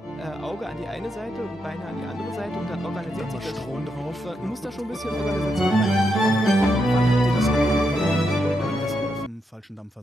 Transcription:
0.01 0.56 D2 soft
0.01 0.57 D3 soft
0.01 0.33 F3 soft
0.01 0.33 D4 soft
0.01 0.33 F4 soft
0.01 0.33 A4 soft
0.01 0.16 D5 medium
0.19 0.34 E5 soft
0.32 0.64 F3 soft
0.32 0.64 D4 soft
0.32 0.63 F4 soft
0.32 0.64 A4 soft
0.32 0.48 F5 medium
0.50 0.65 G5 soft
0.63 1.17 A#1 soft
0.63 1.18 A#2 soft
0.63 0.94 D3 soft
0.63 0.94 D4 soft
0.63 0.94 F4 soft
0.63 0.94 A#4 soft
0.63 0.95 F5 medium
0.95 1.25 D3 soft
0.95 1.25 D4 soft
0.95 1.25 F4 soft
0.95 1.25 A#4 soft
0.95 1.10 G5 medium
1.12 1.18 F5 soft
1.25 1.79 G1 medium
1.25 1.79 G2 medium
1.25 1.55 G3 soft
1.25 1.55 E4 soft
1.25 1.55 G4 soft
1.25 1.55 A#4 soft
1.25 1.85 E5 medium
1.56 1.86 G3 soft
1.56 1.86 E4 soft
1.56 1.86 G4 soft
1.56 1.86 A#4 soft
1.85 2.39 G1 medium
1.85 2.40 G2 medium
1.85 2.16 A3 soft
1.85 2.16 C#4 soft
1.85 2.15 E4 soft
1.85 2.14 A4 soft
1.85 2.16 G5 medium
2.16 2.46 A3 soft
2.16 2.46 C#4 soft
2.16 2.46 E4 soft
2.16 2.45 A4 medium
2.16 2.32 A5 medium
2.33 2.39 F5 medium
2.46 3.01 F1 medium
2.46 3.00 F2 medium
2.46 2.76 A3 medium
2.46 2.76 D4 medium
2.46 2.75 F4 soft
2.46 2.75 A4 medium
2.46 2.77 D5 medium
2.77 3.07 A3 soft
2.77 3.07 D4 soft
2.77 3.07 F4 medium
2.77 3.07 A4 medium
2.77 2.84 F5 medium
2.93 2.99 E5 medium
3.08 3.62 A1 medium
3.08 3.62 A2 medium
3.08 3.39 A3 soft
3.08 3.38 C#4 soft
3.08 3.37 E4 soft
3.08 3.37 A4 medium
3.08 3.38 F5 medium
3.38 3.69 A3 soft
3.38 3.70 C#4 soft
3.38 3.69 E4 soft
3.38 3.69 A4 soft
3.38 3.69 E5 medium
3.69 4.25 D2 soft
3.69 4.25 D3 soft
3.69 4.01 A3 soft
3.69 4.01 D4 soft
3.69 4.01 F4 soft
3.69 4.01 A4 soft
3.69 4.32 D5 soft
4.02 4.33 A3 soft
4.02 4.33 D4 soft
4.02 4.32 F4 soft
4.02 4.33 A4 soft
4.32 4.88 D2 medium
4.32 4.88 D3 soft
4.32 4.62 G3 soft
4.32 4.62 F4 soft
4.32 4.62 A4 soft
4.63 4.95 F3 soft
4.63 4.94 F4 soft
4.63 4.94 A4 soft
4.94 5.52 D2 loud
4.94 5.52 D3 medium
4.94 5.53 D5 medium
4.94 5.52 D6 loud
5.55 5.71 F#2 loud
5.55 5.71 F#3 loud
5.55 5.71 F#5 loud
5.55 5.71 F#6 loud
5.70 5.85 A2 loud
5.70 5.86 A3 loud
5.70 5.77 A3 loud
5.70 5.87 A5 medium
5.70 5.87 A6 loud
5.86 6.16 G2 loud
5.86 6.16 G3 medium
5.86 5.94 G3 loud
5.86 6.16 G5 loud
5.86 6.16 G6 loud
6.16 6.46 A2 loud
6.16 6.24 A3 loud
6.16 6.46 A3 loud
6.16 6.26 A5 loud
6.16 6.46 A6 loud
6.45 6.62 G2 loud
6.45 6.62 G3 loud
6.45 6.53 G3 loud
6.45 6.62 G5 loud
6.45 6.52 G6 loud
6.61 6.77 D2 loud
6.61 6.77 D3 loud
6.61 6.68 D3 loud
6.61 6.79 D5 loud
6.61 6.78 D6 loud
6.75 7.38 B1 loud
6.75 7.37 B2 loud
6.75 7.37 B3 loud
6.75 7.38 B4 loud
6.75 7.38 B5 loud
7.36 7.95 D2 loud
7.36 7.97 D3 loud
7.36 7.51 A3 medium
7.36 7.51 F#4 medium
7.36 7.97 D5 loud
7.36 7.99 D6 loud
7.52 7.68 D4 medium
7.52 7.68 A4 medium
7.65 7.83 A3 medium
7.65 7.82 F#4 medium
7.83 7.97 D4 medium
7.83 7.99 A4 medium
7.97 8.59 G1 loud
7.97 8.29 E3 loud
7.97 8.13 D4 medium
7.97 8.13 G4 medium
7.97 8.29 E5 loud
7.97 8.29 E6 loud
8.12 8.29 B3 medium
8.12 8.29 B4 medium
8.27 8.59 D3 loud
8.27 8.44 D4 medium
8.27 8.44 G4 medium
8.27 8.60 D5 loud
8.27 8.37 D6 loud
8.43 8.60 B3 medium
8.43 8.59 B4 medium
8.59 9.26 A1 medium
8.59 9.21 C#3 medium
8.59 8.73 C#4 medium
8.59 8.74 E4 medium
8.59 9.22 C#5 medium
8.59 9.21 C#6 loud
8.74 8.90 A3 medium
8.74 8.88 C#4 medium
8.89 9.02 C#4 medium
8.89 9.06 E4 medium
9.03 9.21 A3 medium
9.03 9.18 C#4 medium
9.19 9.26 C#4 medium
9.19 9.26 E4 medium

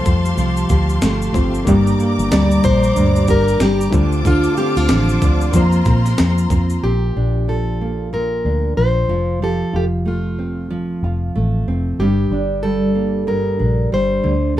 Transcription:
0.00 0.37 F3 medium
0.00 1.30 G3 medium
0.00 1.02 A3 medium
0.00 1.35 C4 medium
0.00 1.30 F4 medium
0.00 0.70 G4 medium
0.00 1.31 G4 medium
0.00 3.90 G4 medium
0.00 0.99 C5 medium
0.00 1.32 C5 medium
0.00 1.64 F5 medium
0.00 1.65 A5 medium
0.00 1.65 C6 medium
0.06 0.33 F2 medium
0.06 1.75 F4 medium
0.06 kick loud
0.06 shaker medium
0.26 shaker medium
0.37 0.64 C2 loud
0.37 1.75 F3 medium
0.37 shaker medium
0.57 shaker medium
0.69 0.97 D2 loud
0.69 1.68 G4 medium
0.69 kick loud
0.69 shaker medium
0.90 shaker soft
1.02 1.29 G1 loud
1.02 1.75 A3 medium
1.02 snare loud
1.02 shaker medium
1.22 shaker medium
1.33 1.61 G1 medium
1.33 1.66 A3 medium
1.33 1.75 C4 medium
1.33 1.67 F4 medium
1.33 1.66 G4 medium
1.33 1.67 C5 medium
1.33 kick medium
1.33 shaker medium
1.55 shaker soft
1.65 1.94 G1 loud
1.65 2.95 G2 medium
1.65 3.88 A#3 medium
1.65 3.88 D4 medium
1.65 3.89 G4 medium
1.65 3.27 G4 medium
1.65 3.91 D5 medium
1.65 3.89 D5 medium
1.65 3.90 A#5 medium
1.65 3.91 D6 medium
1.65 kick loud
1.65 shaker medium
1.87 shaker medium
1.99 4.00 A#3 medium
1.99 shaker medium
2.19 2.29 G1 medium
2.19 shaker medium
2.32 2.58 D2 loud
2.32 3.60 G3 medium
2.32 2.62 D5 loud
2.32 snare loud
2.32 shaker medium
2.52 shaker medium
2.64 2.90 A#1 loud
2.64 4.01 D4 medium
2.64 3.30 C5 loud
2.64 kick loud
2.64 shaker medium
2.84 shaker medium
2.96 3.23 D2 loud
2.96 4.00 G2 medium
2.96 shaker medium
3.16 shaker medium
3.28 3.55 G1 loud
3.28 4.01 G4 medium
3.28 3.59 A#4 loud
3.28 kick medium
3.28 shaker medium
3.48 shaker medium
3.60 3.87 G1 loud
3.60 4.01 G3 medium
3.60 4.27 G4 medium
3.60 snare medium
3.60 shaker medium
3.81 shaker medium
3.89 4.46 D2 medium
3.89 4.24 D3 medium
3.89 5.49 A3 medium
3.89 5.50 D4 medium
3.89 5.50 F4 medium
3.89 6.80 F4 medium
3.89 6.80 C5 medium
3.89 5.52 A5 medium
3.89 5.52 D6 medium
3.89 kick medium
3.89 shaker medium
3.94 5.51 C5 medium
4.12 shaker soft
4.25 5.62 D3 medium
4.25 4.57 F4 loud
4.25 5.62 A4 medium
4.25 kick loud
4.25 shaker medium
4.44 shaker medium
4.57 5.62 C4 medium
4.57 4.77 G4 medium
4.57 shaker medium
4.77 4.87 D2 medium
4.77 6.51 F4 medium
4.77 shaker medium
4.89 5.16 A1 loud
4.89 5.54 F3 medium
4.89 snare loud
4.89 shaker medium
5.09 shaker medium
5.22 5.49 D2 medium
5.22 5.62 D4 medium
5.22 kick loud
5.22 shaker medium
5.41 shaker medium
5.52 5.80 F2 loud
5.52 7.48 F3 medium
5.52 6.79 A#3 medium
5.52 6.80 C4 medium
5.52 6.81 F4 medium
5.52 6.82 A#5 medium
5.52 6.82 C6 medium
5.52 kick medium
5.52 shaker medium
5.56 6.81 C5 medium
5.72 shaker medium
5.85 6.12 A#2 medium
5.85 6.84 A#4 medium
5.85 kick loud
5.85 shaker medium
6.06 snare soft
6.06 shaker medium
6.18 6.46 F2 loud
6.18 6.51 C4 medium
6.18 snare loud
6.18 shaker medium
6.38 shaker medium
6.50 6.77 F2 medium
6.50 6.91 C4 medium
6.50 kick medium
6.50 shaker medium
6.70 shaker soft
6.83 7.10 A#1 medium
6.83 8.12 A#2 medium
6.83 7.50 G4 medium
6.83 9.42 G4 medium
7.16 8.41 A#1 medium
7.16 8.44 D4 medium
7.48 8.77 F3 medium
7.48 8.13 A4 medium
7.81 9.17 A#3 medium
8.13 9.17 A#2 medium
8.13 8.77 A#4 medium
8.45 8.71 D2 medium
8.45 9.17 D4 soft
8.77 9.03 A#1 medium
8.77 9.09 F3 medium
8.77 9.43 C5 medium
9.08 9.61 F1 medium
9.08 9.41 F3 medium
9.42 10.69 F3 medium
9.42 12.00 G4 medium
9.42 9.75 A4 medium
9.73 10.99 F1 medium
9.73 11.02 F4 medium
9.73 9.84 G4 medium
10.05 11.34 A3 medium
10.05 11.32 F4 medium
10.39 11.67 C4 medium
10.70 12.07 F3 medium
11.03 11.29 F1 medium
11.03 12.07 F4 medium
11.36 11.62 A1 medium
11.36 12.07 A3 medium
11.67 11.94 F1 medium
11.67 12.07 C4 medium
11.99 12.25 G1 medium
11.99 13.26 G2 medium
11.99 12.66 G4 medium
11.99 14.33 G4 medium
12.31 13.56 G1 medium
12.31 13.59 D4 medium
12.63 13.91 G3 medium
12.63 13.28 A4 medium
12.95 14.32 A#3 medium
13.27 14.32 G2 medium
13.27 13.93 A#4 medium
13.59 13.87 A#1 medium
13.59 14.60 D4 medium
13.92 14.19 G1 medium
13.92 14.32 G3 medium
13.92 14.58 C5 medium
14.24 14.60 D2 medium
14.24 14.57 D3 medium

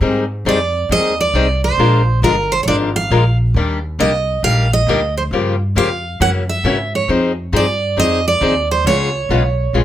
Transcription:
0.01 0.44 G#2 medium
0.01 0.23 D#3 medium
0.01 0.23 G3 medium
0.01 0.23 C4 medium
0.01 0.24 D#4 medium
0.01 0.24 G#4 medium
0.45 0.88 F2 medium
0.45 0.57 D#3 medium
0.45 0.58 G3 medium
0.45 0.57 C4 medium
0.45 0.58 D#4 medium
0.45 0.58 G#4 loud
0.45 0.88 D5 medium
0.89 1.32 D#2 medium
0.89 1.12 D#3 medium
0.89 1.12 G3 medium
0.89 1.13 C4 medium
0.89 1.12 D#4 medium
0.89 1.13 G#4 medium
0.89 1.20 D#5 loud
1.21 1.61 D5 medium
1.34 1.77 C2 medium
1.34 1.46 D#3 medium
1.34 1.46 G3 medium
1.34 1.46 C4 medium
1.34 1.46 D#4 loud
1.34 1.46 G#4 loud
1.64 2.19 C5 medium
1.78 2.21 A#1 medium
1.78 2.00 F3 medium
1.78 2.01 G#3 medium
1.78 2.01 D4 medium
1.78 2.01 F4 medium
1.78 2.01 A#4 medium
2.22 2.65 G1 medium
2.22 2.34 F3 medium
2.22 2.34 G#3 medium
2.22 2.35 D4 medium
2.22 2.35 F4 medium
2.22 2.35 A#4 loud
2.22 2.52 A#4 medium
2.52 2.63 C5 medium
2.63 3.09 G#1 medium
2.63 2.67 C#5 medium
2.67 2.89 F3 medium
2.67 2.89 G#3 medium
2.67 2.89 D4 medium
2.67 2.89 F4 medium
2.67 2.90 A#4 medium
2.67 2.75 D5 loud
2.96 3.37 F5 medium
3.10 3.54 A#1 medium
3.10 3.23 F3 medium
3.10 3.23 G#3 medium
3.10 3.23 D4 medium
3.10 3.23 F4 medium
3.10 3.23 A#4 medium
3.54 3.98 D#2 medium
3.54 3.78 D#3 medium
3.54 3.78 G3 medium
3.54 3.78 A#3 medium
3.54 3.78 D4 medium
3.54 3.78 G4 medium
3.99 4.42 C2 medium
3.99 4.11 D#3 medium
3.99 4.11 G3 medium
3.99 4.11 A#3 loud
3.99 4.11 D4 medium
3.99 4.11 G4 loud
3.99 4.44 D#5 medium
4.43 4.86 A#1 medium
4.43 4.66 D#3 medium
4.43 4.66 G3 medium
4.43 4.66 A#3 medium
4.43 4.66 D4 medium
4.43 4.66 G4 medium
4.43 4.73 F5 loud
4.73 5.14 D#5 loud
4.87 5.30 D2 medium
4.87 5.00 D#3 medium
4.87 5.00 G3 medium
4.87 5.00 A#3 loud
4.87 5.00 D4 medium
4.87 5.00 G4 loud
5.17 5.22 C5 medium
5.31 5.74 G2 medium
5.31 5.54 C#3 medium
5.31 5.54 F3 medium
5.31 5.54 A#3 medium
5.31 5.55 F4 medium
5.31 5.55 G4 medium
5.75 6.19 F2 medium
5.75 5.88 C#3 medium
5.75 5.88 F3 medium
5.75 5.88 A#3 loud
5.75 5.88 F4 medium
5.75 5.88 G4 medium
5.75 6.18 F5 medium
6.20 6.63 F#2 medium
6.20 6.42 C#3 medium
6.20 6.42 E3 medium
6.20 6.42 A#3 medium
6.20 6.42 C#4 medium
6.20 6.43 F#4 medium
6.20 6.29 F#5 loud
6.49 6.95 E5 medium
6.64 7.07 G#2 loud
6.64 6.76 C#3 loud
6.64 6.76 E3 medium
6.64 6.76 A#3 medium
6.64 6.77 C#4 medium
6.64 6.77 F#4 loud
6.95 7.09 C#5 medium
7.08 7.51 F2 medium
7.08 7.31 F3 medium
7.08 7.31 C4 medium
7.08 7.31 D#4 medium
7.08 7.31 G#4 medium
7.52 7.96 G2 medium
7.52 7.65 F3 loud
7.52 7.64 C4 medium
7.52 7.65 D#4 medium
7.52 7.65 G#4 medium
7.52 7.99 D5 medium
7.97 8.40 F2 medium
7.97 8.19 F3 medium
7.97 8.19 C4 medium
7.97 8.19 D#4 medium
7.97 8.19 G#4 medium
7.97 8.27 D#5 loud
8.28 8.68 D5 medium
8.41 8.84 D#2 loud
8.41 8.53 F3 medium
8.41 8.53 C4 medium
8.41 8.53 D#4 medium
8.41 8.53 G#4 medium
8.71 8.85 C5 medium
8.85 9.28 C#2 medium
8.85 9.08 C#3 medium
8.85 9.08 G#3 medium
8.85 9.08 B3 medium
8.85 9.08 F4 medium
8.85 9.08 G#4 medium
8.85 9.85 C#5 medium
9.29 9.72 B1 medium
9.29 9.42 C#3 medium
9.29 9.42 G#3 medium
9.29 9.42 B3 medium
9.29 9.42 F4 medium
9.29 9.42 G#4 medium
9.73 9.85 A#1 medium
9.73 9.85 C#3 medium
9.73 9.85 G#3 medium
9.73 9.85 B3 medium
9.73 9.85 F4 medium
9.73 9.85 G#4 medium

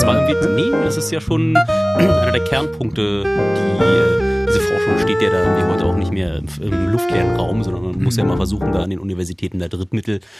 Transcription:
0.00 0.41 F2 medium
0.00 0.24 C3 medium
0.00 0.24 F3 medium
0.00 0.24 A#3 soft
0.00 0.25 D#4 soft
0.00 0.25 G#4 medium
0.00 0.33 D#5 loud
0.32 1.14 A#4 medium
0.42 0.68 G2 medium
0.70 0.85 D#3 medium
0.70 0.85 G#3 medium
0.70 0.85 D4 medium
0.70 0.85 G4 medium
0.70 0.85 C5 medium
0.70 muted upright bass stroke soft
0.85 1.26 G#2 medium
1.27 1.68 A#2 medium
1.55 1.62 F5 medium
1.68 2.09 G2 medium
1.68 2.07 D#5 medium
1.95 2.09 G3 medium
1.95 2.09 C4 medium
1.95 2.09 F4 medium
1.95 2.09 A#4 medium
1.95 2.09 D5 medium
2.08 2.51 F2 medium
2.08 2.34 D#5 medium
2.36 2.75 A#4 medium
2.52 2.92 D#2 medium
2.93 3.34 C2 medium
3.25 3.75 G4 medium
3.36 3.76 G#1 medium
3.36 4.00 F3 medium
3.36 4.00 G#3 soft
3.36 4.00 A#3 soft
3.36 4.00 D#4 medium
3.36 4.00 C5 medium
3.78 4.17 A#1 medium
3.78 4.02 G3 medium
3.78 4.02 C4 medium
3.78 4.02 F4 medium
3.78 4.03 A#4 medium
3.78 4.22 A#4 loud
3.78 4.03 D5 medium
4.18 4.59 C2 loud
4.18 4.46 G4 medium
4.47 4.61 A#4 loud
4.60 5.00 F2 medium
4.60 5.03 G#4 medium
4.88 5.01 F3 medium
4.88 5.01 A3 medium
4.88 5.01 C#4 medium
4.88 5.01 E4 medium
4.88 5.02 G4 medium
5.01 5.42 A2 medium
5.01 6.12 A4 medium
5.43 5.69 G2 medium
5.43 5.68 E3 medium
5.43 5.68 G#3 medium
5.43 5.68 C4 medium
5.43 5.68 D#4 medium
5.43 5.69 F#4 medium
5.70 6.06 F3 medium
5.70 6.06 A3 soft
5.70 6.07 C#4 soft
5.70 6.07 E4 medium
5.70 6.07 G4 medium
5.70 muted upright bass stroke soft
5.84 6.25 F2 medium
6.26 6.67 D2 medium
6.68 6.93 C2 medium
6.68 6.95 E4 medium
6.95 7.49 F4 medium
6.95 muted upright bass stroke soft
7.10 7.50 A#1 medium
7.10 7.73 F3 soft
7.10 7.74 D4 soft
7.10 7.74 G4 soft
7.10 7.74 A4 soft
7.10 7.74 A#4 medium
7.51 7.92 A1 medium
7.93 8.33 A#1 medium
8.20 8.33 D3 medium
8.20 8.33 G3 soft
8.20 8.33 C4 medium
8.20 8.34 F4 medium
8.20 8.34 A4 medium
8.36 8.76 C2 medium
8.61 8.84 E3 medium
8.61 8.84 D4 medium
8.61 8.84 G4 medium
8.61 8.84 A4 medium
8.61 8.84 A#4 medium
8.77 8.84 D2 medium

